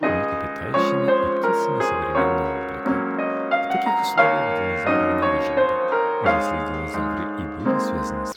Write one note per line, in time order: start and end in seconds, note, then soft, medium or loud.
0.03 2.13 C#2 soft
0.03 1.07 G#4 medium
0.03 0.77 D#5 medium
0.74 1.44 F3 soft
0.74 1.44 G#3 soft
0.74 1.44 C#4 soft
0.74 1.11 C#5 medium
1.08 1.42 C5 medium
1.43 1.82 A#4 medium
1.80 2.14 G#4 medium
2.15 4.15 C#2 medium
2.15 3.48 F#4 soft
2.15 3.48 A#4 soft
2.15 3.47 C#5 medium
2.85 3.50 F#3 soft
2.85 3.51 A#3 soft
2.85 3.51 C#4 soft
3.18 3.50 D#5 medium
3.51 3.67 F5 medium
3.70 3.85 F#5 medium
3.86 4.17 A#5 medium
4.17 6.19 D#2 medium
4.17 5.17 A#4 medium
4.17 5.17 C#5 medium
4.17 4.88 F5 medium
4.86 5.53 F#3 soft
4.86 5.53 C#4 soft
4.86 5.54 D#4 soft
4.86 5.22 D#5 medium
5.22 5.57 C#5 medium
5.57 5.91 C5 medium
5.92 6.26 A#4 medium
6.24 6.91 G#2 medium
6.24 7.62 G#4 medium
6.24 7.62 C#5 soft
6.24 7.62 F5 medium
6.93 8.32 G#2 medium
7.65 8.32 G#3 soft
7.65 8.32 A#3 soft
7.65 8.32 C4 soft